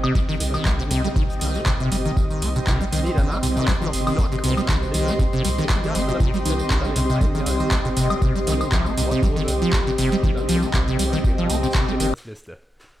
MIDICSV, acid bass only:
0, 0, Header, 1, 2, 480
1, 0, Start_track
1, 0, Key_signature, -3, "minor"
1, 0, Tempo, 504202
1, 145, Time_signature, 4, 2, 24, 8
1, 11557, End_track
2, 0, Start_track
2, 0, Title_t, "Acid bass"
2, 0, Program_c, 0, 38
2, 34, Note_on_c, 0, 48, 102
2, 125, Note_off_c, 0, 48, 0
2, 144, Note_on_c, 0, 55, 102
2, 187, Note_off_c, 0, 55, 0
2, 273, Note_on_c, 0, 51, 102
2, 334, Note_off_c, 0, 51, 0
2, 514, Note_on_c, 0, 51, 75
2, 624, Note_on_c, 0, 58, 82
2, 638, Note_off_c, 0, 51, 0
2, 696, Note_off_c, 0, 58, 0
2, 754, Note_on_c, 0, 48, 101
2, 790, Note_off_c, 0, 48, 0
2, 864, Note_on_c, 0, 48, 101
2, 972, Note_off_c, 0, 48, 0
2, 994, Note_on_c, 0, 55, 96
2, 1031, Note_off_c, 0, 55, 0
2, 1104, Note_on_c, 0, 51, 96
2, 1176, Note_off_c, 0, 51, 0
2, 1344, Note_on_c, 0, 51, 74
2, 1474, Note_on_c, 0, 58, 75
2, 1488, Note_off_c, 0, 51, 0
2, 1535, Note_off_c, 0, 58, 0
2, 1584, Note_on_c, 0, 48, 98
2, 1627, Note_off_c, 0, 48, 0
2, 1714, Note_on_c, 0, 48, 103
2, 1805, Note_off_c, 0, 48, 0
2, 1824, Note_on_c, 0, 55, 100
2, 1867, Note_off_c, 0, 55, 0
2, 1954, Note_on_c, 0, 51, 98
2, 2015, Note_off_c, 0, 51, 0
2, 2193, Note_on_c, 0, 51, 76
2, 2303, Note_on_c, 0, 58, 75
2, 2317, Note_off_c, 0, 51, 0
2, 2375, Note_off_c, 0, 58, 0
2, 2434, Note_on_c, 0, 48, 99
2, 2470, Note_off_c, 0, 48, 0
2, 2543, Note_on_c, 0, 48, 98
2, 2651, Note_off_c, 0, 48, 0
2, 2673, Note_on_c, 0, 55, 103
2, 2710, Note_off_c, 0, 55, 0
2, 2783, Note_on_c, 0, 51, 103
2, 2855, Note_off_c, 0, 51, 0
2, 3023, Note_on_c, 0, 51, 81
2, 3154, Note_on_c, 0, 58, 76
2, 3168, Note_off_c, 0, 51, 0
2, 3215, Note_off_c, 0, 58, 0
2, 3263, Note_on_c, 0, 48, 94
2, 3307, Note_off_c, 0, 48, 0
2, 3394, Note_on_c, 0, 48, 100
2, 3485, Note_off_c, 0, 48, 0
2, 3503, Note_on_c, 0, 55, 97
2, 3547, Note_off_c, 0, 55, 0
2, 3634, Note_on_c, 0, 51, 99
2, 3695, Note_off_c, 0, 51, 0
2, 3874, Note_on_c, 0, 51, 75
2, 3984, Note_on_c, 0, 58, 84
2, 3998, Note_off_c, 0, 51, 0
2, 4056, Note_off_c, 0, 58, 0
2, 4114, Note_on_c, 0, 48, 103
2, 4150, Note_off_c, 0, 48, 0
2, 4224, Note_on_c, 0, 48, 100
2, 4332, Note_off_c, 0, 48, 0
2, 4354, Note_on_c, 0, 55, 102
2, 4391, Note_off_c, 0, 55, 0
2, 4463, Note_on_c, 0, 51, 97
2, 4535, Note_off_c, 0, 51, 0
2, 4704, Note_on_c, 0, 51, 77
2, 4835, Note_on_c, 0, 58, 75
2, 4849, Note_off_c, 0, 51, 0
2, 4895, Note_off_c, 0, 58, 0
2, 4944, Note_on_c, 0, 48, 100
2, 4987, Note_off_c, 0, 48, 0
2, 5074, Note_on_c, 0, 48, 97
2, 5165, Note_off_c, 0, 48, 0
2, 5184, Note_on_c, 0, 55, 96
2, 5227, Note_off_c, 0, 55, 0
2, 5315, Note_on_c, 0, 51, 100
2, 5375, Note_off_c, 0, 51, 0
2, 5555, Note_on_c, 0, 51, 78
2, 5664, Note_on_c, 0, 58, 76
2, 5678, Note_off_c, 0, 51, 0
2, 5736, Note_off_c, 0, 58, 0
2, 5794, Note_on_c, 0, 48, 101
2, 5831, Note_off_c, 0, 48, 0
2, 5905, Note_on_c, 0, 48, 104
2, 6012, Note_off_c, 0, 48, 0
2, 6035, Note_on_c, 0, 55, 103
2, 6071, Note_off_c, 0, 55, 0
2, 6145, Note_on_c, 0, 51, 99
2, 6216, Note_off_c, 0, 51, 0
2, 6384, Note_on_c, 0, 51, 78
2, 6514, Note_on_c, 0, 58, 79
2, 6529, Note_off_c, 0, 51, 0
2, 6575, Note_off_c, 0, 58, 0
2, 6625, Note_on_c, 0, 48, 104
2, 6667, Note_off_c, 0, 48, 0
2, 6755, Note_on_c, 0, 48, 98
2, 6845, Note_off_c, 0, 48, 0
2, 6864, Note_on_c, 0, 55, 100
2, 6907, Note_off_c, 0, 55, 0
2, 6994, Note_on_c, 0, 51, 100
2, 7055, Note_off_c, 0, 51, 0
2, 7235, Note_on_c, 0, 51, 74
2, 7344, Note_on_c, 0, 58, 80
2, 7358, Note_off_c, 0, 51, 0
2, 7416, Note_off_c, 0, 58, 0
2, 7474, Note_on_c, 0, 48, 99
2, 7510, Note_off_c, 0, 48, 0
2, 7584, Note_on_c, 0, 48, 100
2, 7691, Note_off_c, 0, 48, 0
2, 7714, Note_on_c, 0, 55, 99
2, 7751, Note_off_c, 0, 55, 0
2, 7824, Note_on_c, 0, 48, 104
2, 7932, Note_off_c, 0, 48, 0
2, 7954, Note_on_c, 0, 55, 106
2, 7991, Note_off_c, 0, 55, 0
2, 8064, Note_on_c, 0, 51, 100
2, 8136, Note_off_c, 0, 51, 0
2, 8304, Note_on_c, 0, 53, 98
2, 8434, Note_on_c, 0, 58, 78
2, 8448, Note_off_c, 0, 53, 0
2, 8495, Note_off_c, 0, 58, 0
2, 8544, Note_on_c, 0, 48, 102
2, 8587, Note_off_c, 0, 48, 0
2, 8673, Note_on_c, 0, 48, 96
2, 8765, Note_off_c, 0, 48, 0
2, 8783, Note_on_c, 0, 55, 100
2, 8827, Note_off_c, 0, 55, 0
2, 8913, Note_on_c, 0, 51, 101
2, 8974, Note_off_c, 0, 51, 0
2, 9154, Note_on_c, 0, 53, 103
2, 9264, Note_on_c, 0, 58, 82
2, 9278, Note_off_c, 0, 53, 0
2, 9336, Note_off_c, 0, 58, 0
2, 9394, Note_on_c, 0, 48, 103
2, 9431, Note_off_c, 0, 48, 0
2, 9504, Note_on_c, 0, 48, 103
2, 9612, Note_off_c, 0, 48, 0
2, 9635, Note_on_c, 0, 55, 99
2, 9671, Note_off_c, 0, 55, 0
2, 9744, Note_on_c, 0, 51, 107
2, 9816, Note_off_c, 0, 51, 0
2, 9984, Note_on_c, 0, 53, 102
2, 10115, Note_on_c, 0, 58, 78
2, 10130, Note_off_c, 0, 53, 0
2, 10175, Note_off_c, 0, 58, 0
2, 10224, Note_on_c, 0, 48, 103
2, 10267, Note_off_c, 0, 48, 0
2, 10354, Note_on_c, 0, 48, 104
2, 10445, Note_off_c, 0, 48, 0
2, 10464, Note_on_c, 0, 55, 107
2, 10507, Note_off_c, 0, 55, 0
2, 10594, Note_on_c, 0, 51, 96
2, 10654, Note_off_c, 0, 51, 0
2, 10834, Note_on_c, 0, 53, 96
2, 10945, Note_on_c, 0, 58, 74
2, 10959, Note_off_c, 0, 53, 0
2, 11016, Note_off_c, 0, 58, 0
2, 11074, Note_on_c, 0, 48, 100
2, 11110, Note_off_c, 0, 48, 0
2, 11183, Note_on_c, 0, 48, 103
2, 11291, Note_off_c, 0, 48, 0
2, 11314, Note_on_c, 0, 55, 102
2, 11350, Note_off_c, 0, 55, 0
2, 11424, Note_on_c, 0, 51, 101
2, 11496, Note_off_c, 0, 51, 0
2, 11557, End_track
0, 0, End_of_file